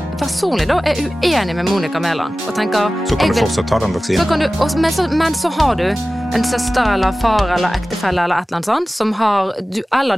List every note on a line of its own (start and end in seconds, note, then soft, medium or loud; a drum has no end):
0.00 0.36 D#2 medium
0.00 0.61 F3 medium
0.23 closed hi-hat medium
0.58 1.72 D#2 medium
0.58 1.66 A#3 medium
0.58 kick loud
0.58 closed hi-hat medium
0.95 closed hi-hat medium
1.31 closed hi-hat medium
1.67 2.42 C#4 loud
1.67 snare loud
1.67 closed hi-hat medium
2.02 3.02 F#3 medium
2.02 3.03 A#3 medium
2.02 3.02 C#4 medium
2.02 3.03 F#4 medium
2.02 closed hi-hat medium
2.39 2.93 F#4 medium
2.39 closed hi-hat medium
2.74 closed hi-hat medium
3.09 3.94 D#2 medium
3.09 kick medium
3.09 closed hi-hat medium
3.46 4.14 A#3 medium
3.46 closed hi-hat medium
3.80 snare soft
3.80 closed hi-hat soft
4.16 4.45 D#2 loud
4.16 4.84 G#3 loud
4.16 snare loud
4.16 closed hi-hat medium
4.53 5.37 D#2 medium
4.53 closed hi-hat medium
4.88 5.60 F#3 medium
4.88 closed hi-hat medium
5.25 closed hi-hat medium
5.59 6.73 D#2 medium
5.59 7.39 B3 loud
5.59 kick loud
5.59 closed hi-hat medium
5.96 closed hi-hat medium
6.32 closed hi-hat medium
6.67 kick medium
6.85 kick medium
7.03 kick medium
7.21 kick medium
7.39 8.13 F3 medium
7.39 kick loud
7.56 snare medium
7.74 kick medium
7.91 snare medium
8.11 8.18 D#2 medium
8.11 8.18 F#3 medium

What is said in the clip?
personlig da er uenig med Monica Mæland og tenker Så kan du vil- fortsatt ta den så vaksinen. kan du, og, men, så, men så har du en søster eller far eller ektefelle eller et eller annet sånt, som har, du, eller